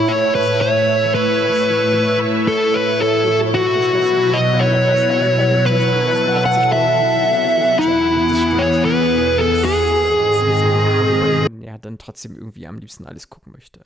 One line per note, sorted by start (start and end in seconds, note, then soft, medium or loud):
0.00 3.50 A2 medium
0.00 3.50 A3 medium
0.00 0.11 E4 loud
0.00 7.75 E4 medium
0.00 3.50 C#5 medium
0.00 3.50 E5 medium
0.08 0.33 C#5 loud
0.35 0.61 B4 loud
0.61 1.14 C#5 loud
1.15 2.17 B4 loud
2.48 2.75 A4 medium
2.74 3.02 B4 medium
3.01 3.38 A4 medium
3.54 7.75 B2 medium
3.54 7.75 F#3 medium
3.54 4.36 F#4 loud
3.54 5.64 B4 medium
3.54 9.87 F#5 medium
4.34 4.61 D#5 loud
4.60 5.66 C#5 loud
5.66 7.77 A4 medium
5.66 6.42 B4 loud
6.46 6.72 F#5 loud
6.72 7.82 E5 loud
7.78 9.89 E2 medium
7.78 9.89 E3 medium
7.78 9.89 B3 medium
7.78 8.61 E4 loud
7.78 11.47 G#4 medium
8.59 8.85 C#5 loud
8.85 9.40 B4 loud
9.38 9.64 A4 loud
9.65 11.46 G#4 medium
9.91 11.47 G#2 medium
9.91 11.47 D#3 medium
9.91 11.47 C4 medium
9.91 11.47 D#5 loud